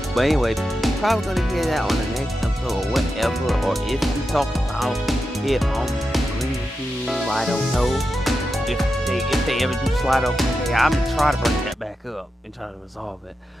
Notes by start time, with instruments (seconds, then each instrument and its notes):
Already playing: electric grand piano A3 C#4 F#4 A4, string machine A4 C#5 F#5 C#6
0.04 fingered electric bass F#1, closed hi-hat
0.17 fingered electric bass F#1, closed hi-hat
0.30 fingered electric bass F#1, kick, closed hi-hat
0.44 fingered electric bass F#1, closed hi-hat
0.57 fingered electric bass F#2, electric grand piano A3 C#4 F#4 A4, closed hi-hat
0.70 fingered electric bass F#1, closed hi-hat
0.83 fingered electric bass F#1, kick, snare, closed hi-hat
0.97 closed hi-hat
1.10 fingered electric bass F#2, closed hi-hat
1.23 fingered electric bass F#1, closed hi-hat
1.37 fingered electric bass B1, electric grand piano B3 E4 F#4 B4, string machine B4 E5 E6, kick, closed hi-hat
1.50 fingered electric bass B1, closed hi-hat
1.63 fingered electric bass B1, closed hi-hat
1.76 fingered electric bass B1, closed hi-hat
1.90 fingered electric bass B1, kick, snare, closed hi-hat
2.03 fingered electric bass F#1, closed hi-hat
2.16 fingered electric bass B1, closed hi-hat
2.30 fingered electric bass F#1, closed hi-hat
2.43 fingered electric bass B1, kick, closed hi-hat
2.56 fingered electric bass B1, closed hi-hat
2.70 fingered electric bass B1, closed hi-hat
2.83 fingered electric bass B1, closed hi-hat
2.96 fingered electric bass E2, kick, snare, closed hi-hat
3.09 closed hi-hat
3.23 fingered electric bass E2, electric grand piano B3 E4 F#4 B4, closed hi-hat
3.36 fingered electric bass E2, closed hi-hat
3.49 fingered electric bass G#1, electric grand piano B3 D#4 G#4 B4, string machine D#5 G#5 D#6, kick, closed hi-hat, riser
3.62 fingered electric bass G#2, closed hi-hat
3.76 fingered electric bass G#1, closed hi-hat
3.89 fingered electric bass G#1, closed hi-hat
4.02 fingered electric bass G#1, kick, snare, closed hi-hat
4.16 fingered electric bass G#1, closed hi-hat
4.29 fingered electric bass G#1, closed hi-hat
4.42 fingered electric bass G#1, closed hi-hat
4.55 fingered electric bass G#1, kick, closed hi-hat
4.69 fingered electric bass G#1, closed hi-hat
4.82 fingered electric bass G#2, electric grand piano B3 D#4 G#4 B4, closed hi-hat
4.95 fingered electric bass G#1, closed hi-hat
5.08 fingered electric bass G#1, kick, snare, closed hi-hat
5.22 closed hi-hat
5.35 fingered electric bass G#2, closed hi-hat
5.48 fingered electric bass G#1, closed hi-hat
5.61 fingered electric bass C#2, electric grand piano C#4 E4 G#4 C#5, string machine C#5 E5 E6, kick, closed hi-hat
5.75 fingered electric bass C#2, closed hi-hat
5.88 fingered electric bass C#2, closed hi-hat
6.01 fingered electric bass C#2, closed hi-hat
6.15 fingered electric bass C#2, kick, snare, closed hi-hat
6.28 fingered electric bass G#1, closed hi-hat
6.41 fingered electric bass C#2, closed hi-hat
6.54 fingered electric bass G#1, closed hi-hat
7.08 electric grand piano C#4 E4 G#4 E5
7.21 analog synth lead E4
7.34 electric grand piano C#4 E4 G#4 E5
7.47 analog synth lead G#4, high tom
7.61 mid tom
7.74 fingered electric bass F#1, string machine A4 C#5 F#5 C#6, analog synth lead A4, kick, closed hi-hat, crash, impact
7.87 fingered electric bass F#2, closed hi-hat
8.00 fingered electric bass F#1, closed hi-hat
8.14 fingered electric bass F#1, analog synth lead B4, closed hi-hat
8.27 fingered electric bass F#1, kick, snare, clap, closed hi-hat
8.40 fingered electric bass F#1, closed hi-hat
8.54 fingered electric bass F#1, analog synth lead C#5, closed hi-hat
8.67 fingered electric bass F#1, closed hi-hat
8.80 fingered electric bass F#1, analog synth lead C#5, kick, clap, closed hi-hat
8.93 fingered electric bass F#1, closed hi-hat
9.07 fingered electric bass F#2, closed hi-hat
9.20 fingered electric bass F#1, closed hi-hat
9.33 fingered electric bass F#1, kick, snare, clap, closed hi-hat
9.46 closed hi-hat
9.60 fingered electric bass F#2, closed hi-hat
9.73 fingered electric bass F#1, closed hi-hat
9.86 fingered electric bass B1, analog synth lead B4, string machine B4 E5 E6, kick, closed hi-hat
10.00 fingered electric bass B1, closed hi-hat
10.13 fingered electric bass B1, closed hi-hat
10.26 fingered electric bass B1, closed hi-hat
10.39 fingered electric bass B1, analog synth lead E4, kick, snare, clap, closed hi-hat
10.53 fingered electric bass F#1, closed hi-hat
10.66 fingered electric bass B1, closed hi-hat
10.79 fingered electric bass F#1, closed hi-hat
10.93 fingered electric bass B1, kick, clap, closed hi-hat
11.06 fingered electric bass B1, closed hi-hat
11.19 fingered electric bass B1, closed hi-hat
11.32 fingered electric bass B1, closed hi-hat
11.46 fingered electric bass E2, analog synth lead F#4, kick, snare, clap, closed hi-hat
11.59 closed hi-hat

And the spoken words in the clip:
But anyway, you probably gonna hear that on the next episode or whatever, or if we talk about it um Green Room, I don't know. If they if they ever do slide up one day, I'm gonna try to bring that back up and try to resolve it.